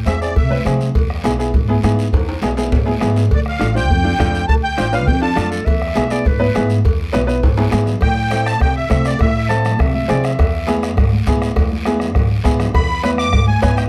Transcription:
0.06 E2 C4 E4 G#4 E5, bombo rim, cowbell, high conga, short guiro
0.21 C4 E4 G#4 D5, short guiro
0.36 C3 E5, bombo low, cowbell, high conga, long guiro
0.50 C4 E4 B4, high conga
0.65 C3 C4 E4 G#4, bombo rim, cowbell, high conga, low conga, short guiro
0.80 low conga, short guiro
0.95 E2, bombo low, cowbell, high conga, long guiro
1.10 bombo rim
1.24 B1 B3 E4 G#4, bombo rim, cowbell, high conga, short guiro
1.39 B3 E4 G#4, short guiro
1.54 G#2, bombo low, cowbell, high conga, long guiro
1.68 B3 E4 G#4, high conga
1.83 G#2 B3 E4 G#4, bombo rim, cowbell, high conga, short guiro
1.99 short guiro
2.13 E2, bombo low, cowbell, high conga, high timbale, long guiro
2.29 high timbale
2.42 B1 B3 E4 G#4, bombo rim, cowbell, high conga, low timbale, short guiro
2.57 B3 E4 G#4, high conga, low timbale, short guiro
2.72 G#2, bombo low, cowbell, high conga, low timbale, long guiro
2.85 B3 E4 G#4, high conga, low timbale
3.00 G#2 B3 E4 G#4, bombo rim, cowbell, high conga, low conga, low timbale, short guiro
3.16 low timbale, short guiro
3.31 D2 D5, bombo low, cowbell, high conga, long guiro
3.46 F5, bombo rim
3.59 A1 D4 F4 A4, bombo rim, cowbell, high conga, short guiro
3.75 D4 F4 C5 G5, high conga, short guiro
3.90 F2, bombo low, cowbell, high conga, long guiro
4.04 D4 F4 A4, high conga
4.18 F2 D4 F4 A4, bombo low, bombo rim, cowbell, high conga, low timbale, short guiro
4.35 short guiro
4.48 D2 A5, bombo low, cowbell, high conga, long guiro
4.64 G5
4.78 A1 D4 F4 C5, bombo rim, cowbell, high conga, short guiro
4.92 D4 F4 B4 F5, short guiro
5.07 F2 G5, bombo low, cowbell, high conga, long guiro
5.21 D4 F4 A4 A5
5.35 F2 D4 F4 A4, bombo rim, cowbell, high conga, low conga, short guiro
5.51 A4, short guiro
5.66 E2 E5, bombo low, cowbell, high conga, long guiro
5.82 bombo rim
5.95 B1 B3 E4 G#4, bombo rim, cowbell, high conga, short guiro
6.10 B3 E4 G#4 D5, high conga, short guiro
6.25 G#2 B4, bombo low, cowbell, high conga, long guiro
6.39 B3 E4 B4, high conga
6.54 G#2 B3 E4 G#4, bombo rim, cowbell, high conga, short guiro
6.70 short guiro
6.85 E2, bombo low, cowbell, high conga, long guiro
7.12 B1 B3 E4 B4, bombo rim, cowbell, high conga, short guiro
7.27 B3 E4 B4, short guiro
7.43 G#2, bombo low, cowbell, high conga, high timbale, long guiro
7.57 B3 E4 G#4, high conga, high timbale
7.70 G#2 B3 E4 G#4, bombo rim, cowbell, high conga, low timbale, short guiro
7.86 low conga, low timbale, short guiro
8.01 A2 G5, bombo low, bombo rim, cowbell, long guiro
8.30 C4 E4 A4, bombo rim, cowbell, high conga, short guiro
8.46 A5, bombo rim, short guiro
8.60 C3 G5, bombo low, bombo rim, cowbell, long guiro
8.76 E5
8.90 C3 C4 E4 A4 E5, bombo low, bombo rim, cowbell, high conga, short guiro
9.05 D5, bombo rim, short guiro
9.19 A2 E5, bombo low, bombo rim, cowbell, long guiro
9.49 C4 E4 A4 A5, bombo rim, cowbell, high conga, short guiro
9.65 bombo rim, low conga, short guiro
9.79 C3 E5, bombo low, bombo rim, cowbell, long guiro
9.94 E5, high conga
10.08 C3 C4 E4 G#4 D5, bombo rim, cowbell, high conga, low conga, low timbale, short guiro
10.24 E5, bombo rim, short guiro
10.39 E2, bombo low, bombo rim, cowbell, long guiro
10.67 B3 E4 G#4, bombo rim, cowbell, high conga, short guiro
10.83 bombo rim, short guiro
10.97 G#2, bombo low, bombo rim, cowbell, long guiro
11.13 high conga
11.27 G#2 B3 E4 G#4, bombo low, bombo rim, cowbell, high conga, short guiro
11.42 bombo rim, short guiro
11.56 E2, bombo low, bombo rim, cowbell, high conga, long guiro
11.72 high conga
11.85 B3 E4 G#4, bombo rim, cowbell, high conga, short guiro
12.00 bombo rim, low conga, short guiro
12.15 G#2, bombo low, bombo rim, cowbell, low conga, long guiro
12.44 G#2 B3 E4 G#4, bombo low, bombo rim, cowbell, short guiro
12.60 bombo rim, low conga, short guiro
12.74 E2 B5, bombo low, bombo rim, cowbell, long guiro
13.03 B3 E4 B4 B5, bombo rim, cowbell, high conga, short guiro
13.18 D6, bombo rim, short guiro
13.33 G#2, bombo low, bombo rim, cowbell, long guiro
13.48 G#5, high conga
13.61 G#2 B3 E4 B4 G#5, bombo low, bombo rim, cowbell, high conga, short guiro
13.76 G5, bombo rim, short guiro

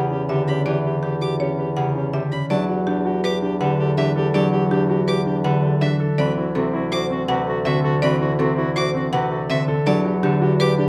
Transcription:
Already playing: E2 C#3 E3 G4 F#5
0.11 C#4 G4
0.29 D3 G4 E5
0.47 C#4 G4 B5
0.66 E3 E4 G4 D5
0.84 G4
1.03 G4
1.21 F#4 G4 D6
1.40 C#4 G4 C#5
1.58 G4 B4
1.76 C#3 G4 F#5
1.95 C#4 G4
2.13 D3 G4 E5
2.32 C#4 B5
2.50 E2 F#3 D4 G4 D5 A5
2.69 F#4 G4
2.87 D4 G4
3.05 F#4 G4
3.23 G4 B4 D6
3.42 D4 G4
3.60 D3 G4 B4 F#5
3.79 G4 A4
3.97 E3 D4 G4 E5
4.15 G4 A4
4.34 F#3 D4 G4 D5 A5
4.52 F#4 G4
4.70 D4 G4
4.89 F#4 G4
5.07 G4 B4 D6
5.26 D4 G4
5.44 D3 G4 B4 F#5
5.63 G4 A4
5.81 E3 D4 G4 E5
6.00 A4
6.18 D2 E3 C4 F#4 D5 B5
6.37 E4 F#4
6.55 C3 C4 F#4 A4
6.73 E4 F#4
6.92 F#4 C5 D6
7.10 C4 F#4
7.28 C3 F#4 B4 F#5
7.47 F#4 A4
7.65 D3 C4 F#4 E5
7.84 F#4 A4
8.02 E3 C4 F#4 D5 B5
8.20 E4 F#4
8.39 C3 C4 F#4 A4
8.57 E4 F#4
8.76 F#4 C5 D6
8.94 C4 F#4
9.13 C3 F#4 B4 F#5
9.31 F#4 A4
9.49 D3 C4 F#4 E5
9.68 A4
9.86 E2 F#3 D4 G4 D5 A5
10.04 F#4 G4
10.23 D3 D4 G4
10.41 F#4 G4
10.60 G4 B4 D6
10.78 D4 G4

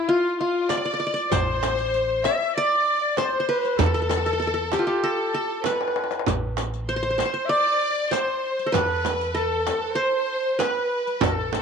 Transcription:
Already playing: E4
0.08 F4
0.39 F4
0.69 D5, riq, darbuka tek, frame drum
0.76 C5 D5
0.82 D5
0.86 darbuka ka
0.94 D5
1.00 D5
1.07 D5
1.14 D5, riq
1.25 D5
1.30 A1 C5, riq, frame drum, darbuka dum
1.63 riq, darbuka tek, frame drum
1.78 riq, darbuka ka
1.94 riq, darbuka ka
2.24 E5, riq, darbuka tek, frame drum
2.55 D5
3.01 D5
3.17 C5, riq, darbuka tek, frame drum
3.25 D5
3.31 C5, darbuka ka
3.40 C5
3.48 B4
3.65 riq
3.77 E2 A4, riq, frame drum, darbuka dum
3.86 A4
3.94 A4, riq, darbuka ka
4.02 A4
4.09 A4, riq, darbuka tek, frame drum
4.17 A4
4.26 A4, riq, darbuka ka
4.33 A4
4.40 A4, riq, darbuka ka
4.47 A4
4.54 A4
4.72 G4, riq, darbuka tek, frame drum
4.79 F4
4.86 G4
5.04 A4
5.12 G4
5.19 A4
5.34 A4, darbuka ka
5.61 B4 C5, frame drum
5.66 B4, riq, darbuka tek
5.73 darbuka ka
5.81 darbuka tek
5.88 darbuka ka
5.96 darbuka tek
6.04 darbuka ka
6.11 riq, darbuka tek
6.19 darbuka ka
6.26 A1, riq, frame drum, darbuka dum
6.57 riq, darbuka tek, frame drum
6.73 riq, darbuka ka
6.88 C5, riq, darbuka ka
6.96 C5
7.03 C5
7.10 C5
7.18 C5, riq, darbuka tek, frame drum
7.25 C5
7.34 C5
7.45 D5 E5
7.52 D5
8.11 C5, riq, darbuka tek, frame drum
8.28 darbuka ka
8.59 riq
8.66 A4
8.72 E2 B4, riq, frame drum, darbuka dum
9.05 riq, darbuka tek, frame drum
9.21 riq, darbuka ka
9.35 A4, riq, darbuka ka
9.67 riq, darbuka tek, frame drum
9.82 B4
9.95 C5
10.44 C5
10.59 B4, riq, darbuka tek, frame drum
10.77 darbuka ka
11.06 B4, riq
11.21 A1 A4 A#4, riq, frame drum, darbuka dum
11.38 A4
11.53 riq, darbuka tek, frame drum

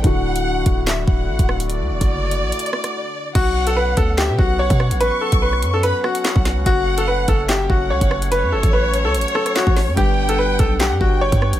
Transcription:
0.02 D1 D3 A3 D4 E4 F#4 F#5, kick, closed hi-hat
0.06 F#4
0.36 closed hi-hat
0.66 D1, kick, closed hi-hat
0.87 E5, snare, clap, closed hi-hat
1.07 D1 F#5, kick
1.28 A1
1.39 D1, kick, closed hi-hat
1.49 cross-stick
1.60 closed hi-hat
1.69 D5, closed hi-hat
1.80 D2
1.90 D1
2.01 F#1, kick, closed hi-hat
2.31 closed hi-hat
2.43 A1
2.52 closed hi-hat
2.59 closed hi-hat
2.66 closed hi-hat
2.73 cross-stick
2.84 cross-stick, closed hi-hat
3.35 B1 F#3 B3 C#4 F#4 F#5, kick, closed hi-hat, crash
3.67 A4, closed hi-hat
3.76 B4
3.97 D2 A4, kick, closed hi-hat
4.18 G4 E5, snare, clap, closed hi-hat
4.29 B2
4.38 B1 F#4 F#5, kick
4.59 C#5
4.70 B2, kick, closed hi-hat
4.80 cross-stick
4.91 A1, closed hi-hat
5.00 B4 C#6, closed hi-hat
5.21 A4
5.32 B1, kick, closed hi-hat
5.42 B4
5.53 cross-stick
5.62 F#2, closed hi-hat
5.74 A4
5.83 B4 B5, closed hi-hat
6.04 F#4 F#5, cross-stick
6.15 closed hi-hat
6.25 snare, clap, closed hi-hat
6.36 B1, kick
6.45 snare, closed hi-hat
6.56 C#2
6.66 F#1 A3 F#4 F#5, kick, closed hi-hat
6.98 A4, closed hi-hat
7.08 B4
7.28 F#1 A4, kick, closed hi-hat
7.49 G4 E5, snare, clap, closed hi-hat
7.70 F#1 F#4 F#5, kick
7.90 C#2 C#5
8.01 F#1, kick, closed hi-hat
8.11 cross-stick
8.22 closed hi-hat
8.32 B4 C#5, closed hi-hat
8.43 F#2
8.52 F#1 A4
8.63 A1, kick, closed hi-hat
8.73 B4
8.94 closed hi-hat
9.05 C#2 A4
9.14 A1, closed hi-hat
9.21 closed hi-hat
9.28 closed hi-hat
9.35 A4, cross-stick
9.46 cross-stick, closed hi-hat
9.56 F#4, snare, clap, closed hi-hat
9.67 A1, kick
9.76 snare, open hi-hat
9.88 F#2
9.96 G1 G3 B3 D4 G4 B4 G5, kick, closed hi-hat
10.29 A4, closed hi-hat
10.39 B4
10.59 B1 A4, kick, closed hi-hat
10.80 G4 F#5, snare, clap, closed hi-hat
10.91 G2
11.01 G1 F#4 G5, kick
11.21 C#5
11.32 G2, kick, closed hi-hat
11.42 cross-stick
11.53 F#1, closed hi-hat

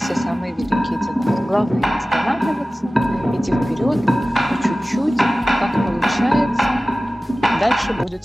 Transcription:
0.02 taiko high
0.16 taiko, taiko high, high woodblock
0.59 taiko high
0.72 taiko, taiko high, high woodblock
1.01 taiko high, high woodblock
1.16 taiko high
1.27 taiko low-mid, taiko mid, taiko high, high woodblock
1.56 taiko, taiko low-mid, taiko mid, taiko high
1.70 taiko low-mid, taiko mid, taiko high
1.84 taiko rim, taiko high, high woodblock
2.12 taiko rim, taiko high
2.28 taiko high
2.41 taiko high, high woodblock
2.83 taiko high
2.96 taiko, taiko low-mid, taiko mid, taiko high, high woodblock
3.09 taiko low-mid, taiko mid
3.23 taiko low-mid, taiko mid, taiko high
3.39 taiko high
3.52 taiko low-mid, taiko mid, taiko high, high woodblock
3.79 taiko low-mid, taiko mid, taiko high
3.94 taiko low-mid, taiko mid, taiko high
4.08 taiko low-mid, taiko mid, taiko high, high woodblock
4.36 taiko rim, taiko, taiko high
4.50 taiko high
4.64 taiko, taiko high, high woodblock
4.93 taiko high
5.07 taiko high
5.19 taiko rim, taiko, taiko high, high woodblock
5.47 taiko rim, taiko high, high woodblock
5.63 taiko high
5.75 taiko low-mid, taiko mid, taiko high, high woodblock
6.03 taiko rim, taiko, taiko high
6.19 taiko high
6.31 taiko low-mid, taiko mid, taiko high, high woodblock
6.59 taiko rim, taiko high
6.74 taiko high
6.88 taiko high, high woodblock
7.29 taiko high
7.43 taiko rim, taiko, taiko high, high woodblock
7.71 taiko rim, taiko high, high woodblock
7.84 taiko high
7.98 taiko low-mid, taiko mid, taiko high, high woodblock

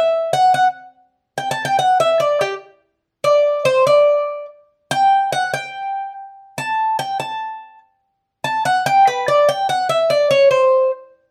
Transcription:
Already playing: E5
0.33 F#5
0.54 F#5
1.38 G5
1.51 A5
1.65 G5
1.79 F#5
2.00 E5
2.20 D5
2.41 G4
3.24 D5
3.65 C5
3.87 D5
4.91 G5
5.32 F#5
5.54 G5
6.58 A5
6.99 G5
7.20 A5
8.44 A5
8.65 F#5
8.86 G5
9.07 B4
9.28 D5
9.49 G5
9.69 F#5
9.89 E5
10.10 D5
10.31 C#5
10.51 C5

